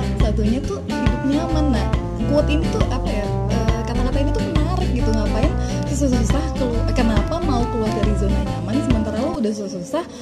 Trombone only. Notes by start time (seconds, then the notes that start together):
0.02 G3
0.92 D4
1.34 C4
1.76 A3
1.94 F3
2.20 E3
2.62 D3
2.79 F3
3.07 G3
3.50 A3
3.95 B3
4.12 D4
5.01 D4
5.29 C4
5.46 B3
5.71 D4
6.12 B3
6.31 C4
6.57 D4
6.73 E4
6.99 D4
7.16 E4
7.44 G4
7.60 A4
7.86 F4
8.04 E4
8.29 D4
8.46 C4
8.73 E4
8.91 D4
9.17 C4